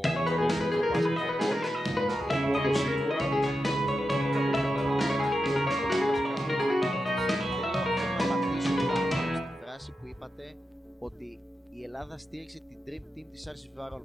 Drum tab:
RD |------------------------------|------------------------------|------------------------------|------------------------------|
HH |x--x--x--x--x--x--x--x--x--x--|x--x--x--x--x--x--x--x--x--x--|x--x--x--x--x--x--x--x--x--x--|x--x--x--x--x--x--x--x--------|
SD |------o-----------o--o-----o--|------o--------o--o-----------|------o--------o--o-----------|------o--------o--o-----o-----|
T2 |------------------------------|------------------------------|------------------------------|--------------------------o---|
FT |------------------------------|------------------------------|------------------------------|----------------------------o-|
BD |o-----------o-----------o-----|o-----------o-----------o-----|o-----------o-----------o-----|o-----------o-----------o-----|

RD |b-----------------------------|
HH |------------------------------|
SD |------------------------------|
T2 |------------------------------|
FT |o-----------------------------|
BD |o-----------------------------|